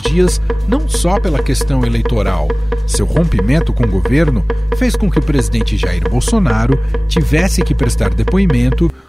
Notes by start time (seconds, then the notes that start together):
0.05 G#1, cross-stick
0.28 cross-stick
0.50 cross-stick
0.72 cross-stick
0.94 cross-stick
1.16 cross-stick
1.39 cross-stick
1.61 cross-stick
1.83 cross-stick
2.05 cross-stick
2.28 cross-stick
2.50 cross-stick
2.72 cross-stick
2.94 cross-stick
3.16 cross-stick
3.39 cross-stick
3.61 cross-stick
3.83 cross-stick
4.05 cross-stick
4.28 cross-stick
4.50 cross-stick
4.72 cross-stick
4.94 cross-stick
5.16 cross-stick
5.39 cross-stick
5.61 cross-stick
5.83 cross-stick
6.05 cross-stick
6.28 cross-stick
6.50 cross-stick
6.72 cross-stick
6.94 cross-stick
7.17 A1, cross-stick
7.39 cross-stick
7.61 cross-stick
7.83 cross-stick
8.05 cross-stick
8.28 cross-stick
8.50 cross-stick
8.72 cross-stick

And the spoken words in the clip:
dias, não só pela questão eleitoral. Seu rompimento com o governo fez com que o presidente Jair Bolsonaro tivesse que prestar depoimento